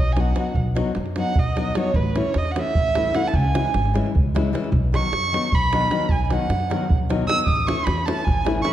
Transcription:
Already playing: B1 D#5
0.12 F#3 G#5
0.16 B3 D#4 F#4 F#5, davul high
0.35 F#3 B3 D#4 F#4, davul high
0.54 B1, davul low
0.75 F#3 B3 D#4 F#4, davul high
0.95 F#2, davul high
1.06 davul high
1.16 F#3 B3 D#4 F#4 F#5, davul high
1.36 B1 D#5, davul low
1.56 F#3 B3 D#4 F#4, davul high
1.75 F#3 B3 D#4 F#4 C#5, davul high
1.94 A1 B4, davul low
2.15 E3 A3 C#4 E4 C#5, davul high
2.34 E2 D#5, davul high
2.45 davul high
2.51 F#5
2.56 E3 A3 C#4 E4 E5, davul high
2.75 A1, davul low
2.95 E3 A3 C#4 E4, davul high
3.14 E3 A3 C#4 E4 F#5, davul high
3.27 A5
3.34 C#2 G#5, davul low
3.45 davul high
3.54 E3 G#3 C#4 E4, davul high
3.65 davul high
3.74 G#1, davul high
3.85 davul high
3.94 E3 G#3 C#4 E4, davul high
4.06 davul high
4.15 C#2, davul low
4.35 E3 G#3 C#4 E4, davul high
4.53 E3 G#3 C#4 E4, davul high
4.64 davul high
4.72 B1, davul low
4.92 D#3 F#3 B3 D#4 C#6, davul high
5.12 F#2, davul high
5.24 davul high
5.32 D#3 F#3 B3 D#4, davul high
5.52 B1 B5, davul low
5.73 D#3 F#3 B3 D#4, davul high
5.90 D#3 F#3 B3 D#4, davul high
6.09 B1 G#5, davul low
6.24 G#5
6.30 D#3 F#3 B3 D#4 F#5, davul high
6.49 F#2, davul high
6.60 davul high
6.70 D#3 F#3 B3 D#4, davul high
6.89 B1, davul low
7.09 D#3 F#3 B3 D#4, davul high
7.27 D#3 F#3 B3 D#4 E6, davul high
7.46 A1 D#6, davul low
7.67 E3 A3 C#4 E4 C#6, davul high
7.85 E2 B5, davul high
7.98 davul high
8.05 E3 A3 C#4 E4 A5, davul high
8.24 A1 G#5, davul low
8.44 E3 A3 C#4 E4, davul high
8.62 E3 A3 C#4 E4 C#6, davul high
8.66 B5 C#6

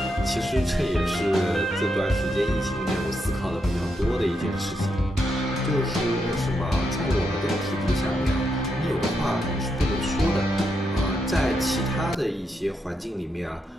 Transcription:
Already playing: D#4 G4 C5 F5
0.17 C2, kick
0.56 F2 D#5, kick, open hi-hat
0.95 F2 D#4 G4 C5 D#5, kick
1.15 F5, snare
1.33 G2, snare, open hi-hat
1.55 C5
1.71 G2 C5
2.09 C2 D#4 G4 C5, kick, open hi-hat
2.48 C2, kick
2.87 C2, snare, open hi-hat
3.25 C2, kick
3.64 F2, kick, open hi-hat
4.01 F2 D#4 G4 C5, kick
4.41 G2, high tom
4.79 G2, mid tom
4.98 kick
5.17 C2 C3 C4 D#4 G4 C5, kick, crash
5.56 C2 C3, crash
5.95 A#1 A#2 A#3, snare, crash
6.33 C2 C3, crash
6.72 C2 C3 C4, kick, crash
7.10 G2 G3 D#4 G4 C5, kick, crash
7.49 snare, crash
7.88 C2 C3 C4, kick, crash
8.26 C2 C3 C4 D#4 G4 C5, kick, crash
8.64 C2 C3, crash
9.03 A#1 A#2 A#3, snare, crash
9.23 snare
9.41 C2 C3, crash
9.80 C2 C3 C4, kick, crash
10.19 G2 G3 D#4 G4 C5, kick, crash
10.58 snare, crash
10.97 C2 C3 C4, kick, crash
11.33 C2 C3 C4 D#4 G4 C5, kick, crash
11.74 C2 C3, crash

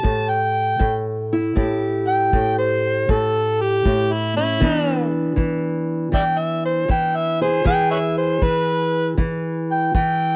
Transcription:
Already playing: G4 A5
0.03 A2, kick
0.29 G5
0.79 A2, kick
1.33 E4
1.56 A2 G4, kick
2.08 G5
2.33 A2, kick
2.58 C5
3.09 A2 A4, kick
3.61 G4
3.85 A2, kick
4.12 E4
4.36 C#4 E4
4.60 E3 B3 D4, kick
5.36 E3, kick
6.12 E3 D5 E5 G5, kick
6.38 E5
6.65 C5
6.88 E3 G5, kick
7.16 E5
7.41 G#4 C5
7.64 E3 G#4 G5, kick
7.91 B4 C#5 E5
8.17 C5
8.42 E3 B4, kick
9.18 E3, kick
9.71 G5
9.95 E3 G5, kick

